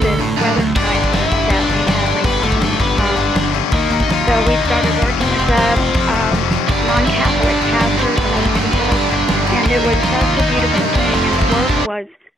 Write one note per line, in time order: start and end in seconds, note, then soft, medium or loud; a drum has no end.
0.00 0.16 D2 medium
0.00 0.18 D3 medium
0.00 0.18 A3 loud
0.00 0.18 A4 loud
0.00 kick loud
0.00 open hi-hat medium
0.20 0.34 A2 medium
0.20 0.37 D3 medium
0.20 0.37 A3 medium
0.38 0.53 A2 loud
0.38 0.55 D3 loud
0.38 0.55 A3 loud
0.38 0.56 D4 loud
0.38 snare medium
0.56 0.71 D2 medium
0.56 0.73 D3 medium
0.56 0.73 A3 medium
0.56 snare loud
0.75 0.88 G1 medium
0.75 0.93 G2 medium
0.75 0.92 D3 loud
0.75 0.94 G3 loud
0.75 1.11 D4 medium
0.75 1.14 D5 medium
0.75 kick loud
0.75 crash loud
0.75 crash medium
0.93 1.06 G1 medium
0.93 1.12 G2 medium
0.93 1.12 D3 medium
0.93 1.12 G3 loud
0.93 crash medium
1.04 kick medium
1.12 1.24 G1 medium
1.12 1.31 G2 loud
1.12 1.31 D3 loud
1.12 1.32 G3 loud
1.12 1.47 E4 medium
1.12 1.50 E5 medium
1.12 snare loud
1.12 crash medium
1.32 1.44 G1 medium
1.32 1.49 G2 medium
1.32 1.49 D3 loud
1.32 1.50 G3 loud
1.32 kick medium
1.32 crash medium
1.50 1.68 G2 loud
1.50 1.62 G2 loud
1.50 1.68 D3 loud
1.50 1.70 G3 loud
1.50 1.84 D4 medium
1.50 1.84 D5 medium
1.50 kick loud
1.50 crash loud
1.68 1.80 G1 medium
1.68 1.86 G2 medium
1.68 1.86 D3 loud
1.68 1.88 G3 loud
1.68 crash medium
1.86 2.11 G1 loud
1.86 2.04 G2 loud
1.86 2.05 D3 loud
1.86 2.06 G3 loud
1.86 2.22 D4 medium
1.86 2.24 D5 medium
1.86 snare loud
1.86 crash loud
2.06 2.23 G2 medium
2.06 2.23 D3 medium
2.06 2.24 G3 medium
2.06 crash medium
2.24 2.36 G1 loud
2.24 2.41 G2 loud
2.24 2.41 D3 loud
2.24 2.42 G3 loud
2.24 2.41 B3 medium
2.24 2.42 B4 loud
2.24 kick loud
2.24 crash loud
2.42 2.54 G1 medium
2.42 2.59 G2 medium
2.42 2.60 D3 loud
2.42 2.61 G3 loud
2.42 2.60 A3 medium
2.42 2.60 A4 medium
2.42 crash medium
2.52 kick medium
2.61 2.73 G1 medium
2.61 2.78 G2 medium
2.61 2.79 D3 loud
2.61 2.79 G3 loud
2.61 2.78 A3 medium
2.61 2.80 A4 medium
2.61 snare loud
2.61 crash medium
2.79 2.92 G1 loud
2.79 2.96 G2 medium
2.79 2.97 D3 loud
2.79 2.97 G3 loud
2.79 2.96 B3 medium
2.79 2.98 B4 loud
2.79 kick loud
2.79 crash medium
2.98 3.14 G2 loud
2.98 3.10 G2 loud
2.98 3.15 D3 loud
2.98 3.16 G3 loud
2.98 3.50 D4 medium
2.98 3.50 D5 loud
2.98 kick loud
2.98 crash medium
3.15 3.28 G1 medium
3.15 3.33 G2 medium
3.15 3.34 D3 medium
3.15 3.34 G3 loud
3.15 crash medium
3.35 3.60 G1 loud
3.35 3.51 G2 loud
3.35 3.52 D3 loud
3.35 3.52 G3 loud
3.35 snare loud
3.35 crash medium
3.52 3.70 G2 medium
3.52 3.71 D3 medium
3.52 3.71 G3 loud
3.52 crash medium
3.71 3.84 D#2 loud
3.71 3.89 D#3 loud
3.71 3.90 A#3 loud
3.71 4.01 A#3 medium
3.71 3.90 D#4 loud
3.71 4.04 A#4 medium
3.71 kick loud
3.71 crash medium
3.90 4.03 D#2 medium
3.90 4.07 D#3 loud
3.90 4.07 A#3 medium
3.90 4.08 D#4 loud
3.90 crash medium
4.00 4.09 D#5 medium
4.00 kick medium
4.08 4.21 D#2 loud
4.08 4.25 D#3 loud
4.08 4.26 A#3 loud
4.08 4.26 D#4 loud
4.08 snare loud
4.08 crash medium
4.12 4.45 F4 medium
4.12 4.48 F5 loud
4.27 4.40 D#2 medium
4.27 4.45 D#3 loud
4.27 4.45 A#3 medium
4.27 4.46 D#4 loud
4.27 kick medium
4.27 crash medium
4.46 4.63 D#3 loud
4.46 4.59 D#3 loud
4.46 4.63 A#3 loud
4.46 4.64 D#4 loud
4.46 4.64 D#4 medium
4.46 4.64 D#5 loud
4.46 kick loud
4.46 crash medium
4.64 4.77 D#2 medium
4.64 4.81 D#3 loud
4.64 4.82 A#3 loud
4.64 5.01 D4 medium
4.64 4.83 D#4 loud
4.64 crash medium
4.69 5.01 D5 medium
4.83 4.95 D#2 loud
4.83 5.00 D#3 loud
4.83 5.01 A#3 loud
4.83 5.01 D#4 loud
4.83 snare loud
4.83 crash loud
5.01 5.14 F1 medium
5.01 5.19 F2 loud
5.01 5.20 C3 loud
5.01 5.20 F3 loud
5.01 kick loud
5.01 crash medium
5.20 5.32 F1 loud
5.20 5.37 F2 medium
5.20 5.38 C3 loud
5.20 5.38 F3 loud
5.20 5.55 C4 medium
5.20 5.56 C5 loud
5.20 crash loud
5.38 5.51 F1 medium
5.38 5.57 F2 medium
5.38 5.57 C3 medium
5.38 5.57 F3 loud
5.38 crash medium
5.49 kick medium
5.57 5.69 F1 loud
5.57 5.75 F2 medium
5.57 5.75 C3 loud
5.57 5.76 F3 loud
5.57 6.09 C4 medium
5.57 6.09 C5 medium
5.57 snare loud
5.57 crash medium
5.76 5.88 F1 medium
5.76 5.94 F2 loud
5.76 5.95 C3 loud
5.76 5.95 F3 loud
5.76 kick medium
5.76 crash medium
5.94 6.13 F2 loud
5.94 6.07 F2 medium
5.94 6.13 C3 loud
5.94 6.13 F3 loud
5.94 kick loud
5.94 crash loud
6.12 6.25 F1 medium
6.12 6.30 F2 medium
6.12 6.30 C3 medium
6.12 6.31 F3 loud
6.12 crash medium
6.31 6.56 F1 loud
6.31 6.49 F2 loud
6.31 6.49 C3 loud
6.31 6.50 F3 loud
6.31 snare medium
6.50 6.67 F2 medium
6.50 6.68 C3 medium
6.50 6.68 F3 medium
6.50 snare medium
6.68 6.81 G1 loud
6.68 6.86 G2 medium
6.68 6.86 D3 loud
6.68 6.87 G3 loud
6.68 7.03 D4 medium
6.68 7.05 D5 loud
6.68 kick loud
6.68 splash medium
6.68 crash medium
6.87 7.00 G1 medium
6.87 7.05 G2 medium
6.87 7.05 D3 medium
6.87 7.06 G3 loud
6.87 crash medium
6.97 kick medium
7.04 7.18 G1 loud
7.04 7.24 G2 loud
7.04 7.23 D3 loud
7.04 7.24 G3 loud
7.04 7.22 E4 medium
7.04 7.23 E5 medium
7.04 snare loud
7.04 crash medium
7.24 7.37 G1 medium
7.24 7.41 G2 loud
7.24 7.41 D3 loud
7.24 7.43 G3 loud
7.24 7.76 D4 medium
7.24 7.76 D5 medium
7.24 kick medium
7.24 crash medium
7.42 7.60 G2 loud
7.42 7.55 G2 loud
7.42 7.60 D3 loud
7.42 7.62 G3 loud
7.42 kick loud
7.42 crash medium
7.61 7.74 G1 medium
7.61 7.78 G2 loud
7.61 7.78 D3 medium
7.61 7.80 G3 loud
7.61 crash medium
7.79 8.04 G1 loud
7.79 7.97 G2 loud
7.79 7.97 D3 loud
7.79 7.98 G3 loud
7.79 7.97 D4 medium
7.79 7.98 D5 medium
7.79 snare loud
7.79 crash medium
7.98 8.16 G2 medium
7.98 8.17 D3 loud
7.98 8.18 G3 loud
7.98 8.03 C4 medium
7.98 8.03 C5 medium
7.98 crash medium
8.17 8.30 G1 medium
8.17 8.35 G2 loud
8.17 8.36 D3 loud
8.17 8.37 G3 loud
8.17 8.34 B3 medium
8.17 8.35 B4 medium
8.17 kick loud
8.17 crash medium
8.34 8.48 G1 medium
8.34 8.54 G2 medium
8.34 8.54 D3 loud
8.34 8.55 G3 loud
8.34 8.69 A3 medium
8.34 8.70 A4 medium
8.34 crash medium
8.46 kick loud
8.54 8.66 G1 loud
8.54 8.73 G2 loud
8.54 8.73 D3 loud
8.54 8.74 G3 loud
8.54 snare loud
8.54 crash medium
8.71 8.85 G1 loud
8.71 8.91 G2 medium
8.71 8.91 D3 medium
8.71 8.88 B3 medium
8.71 8.90 B4 medium
8.71 kick medium
8.71 crash medium
8.75 8.92 G3 loud
8.90 9.04 G2 loud
8.90 9.09 G2 loud
8.90 9.10 D3 loud
8.90 9.11 G3 loud
8.90 9.42 D4 medium
8.90 9.42 D5 loud
8.90 kick loud
8.90 crash loud
9.10 9.22 G1 medium
9.10 9.28 G2 medium
9.10 9.28 D3 loud
9.10 9.29 G3 loud
9.10 crash medium
9.28 9.53 G1 loud
9.28 9.46 G2 loud
9.28 9.47 D3 loud
9.28 9.48 G3 loud
9.28 snare loud
9.28 crash medium
9.47 9.64 G2 medium
9.47 9.64 D3 loud
9.47 9.65 G3 loud
9.47 crash medium
9.64 9.78 D#2 loud
9.64 9.82 D#3 loud
9.64 9.99 A#3 medium
9.64 9.83 A#3 loud
9.64 9.84 D#4 loud
9.64 10.03 A#4 loud
9.64 kick loud
9.64 crash medium
9.84 9.96 D#2 medium
9.84 10.01 D#3 loud
9.84 10.02 A#3 loud
9.84 10.02 D#4 loud
9.84 crash medium
9.93 kick medium
10.00 10.15 D#2 loud
10.00 10.19 D#3 medium
10.00 10.20 A#3 loud
10.00 10.20 D#4 loud
10.00 10.36 F4 medium
10.00 10.35 F5 loud
10.00 snare loud
10.00 crash medium
10.21 10.33 D#2 medium
10.21 10.38 D#3 medium
10.21 10.38 A#3 loud
10.21 10.39 D#4 loud
10.21 kick loud
10.21 crash medium
10.37 10.51 D#3 loud
10.37 10.57 D#3 loud
10.37 10.58 A#3 loud
10.37 10.73 D#4 medium
10.37 10.58 D#4 loud
10.37 10.74 D#5 loud
10.37 kick loud
10.37 crash medium
10.58 10.70 D#2 medium
10.58 10.76 D#3 medium
10.58 10.76 A#3 loud
10.58 10.77 D#4 loud
10.58 crash medium
10.74 10.88 G2 loud
10.74 10.94 D#3 loud
10.74 10.94 A#3 loud
10.74 10.79 D4 medium
10.74 10.79 D5 loud
10.74 crash medium
10.78 10.94 D#4 loud
10.78 snare loud
10.94 11.07 F1 medium
10.94 11.12 F2 loud
10.94 11.13 C3 loud
10.94 11.13 F3 loud
10.94 11.11 D4 medium
10.94 11.13 D5 medium
10.94 kick loud
10.94 crash loud
11.13 11.25 F1 loud
11.13 11.31 F2 loud
11.13 11.31 C3 loud
11.13 11.32 F3 loud
11.13 11.48 C4 medium
11.13 11.48 C5 loud
11.13 crash medium
11.31 11.43 F1 medium
11.31 11.50 F2 loud
11.31 11.50 C3 loud
11.31 11.51 F3 loud
11.31 crash medium
11.42 kick medium
11.49 11.62 F1 medium
11.49 11.67 F2 loud
11.49 11.68 C3 loud
11.49 11.69 F3 loud
11.49 11.66 C4 medium
11.49 11.67 C5 medium
11.49 snare loud
11.49 crash loud
11.67 11.81 F1 medium
11.67 11.86 F2 medium
11.67 11.87 C3 medium
11.67 11.87 F3 loud
11.67 11.87 D4 medium
11.67 11.87 D5 loud
11.67 kick medium
11.67 crash medium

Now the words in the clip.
this weather crisis that we had recently. Um, so we started working with uh, uh, non-Catholic pastors and other people, and it was such a beautiful thing. And the work was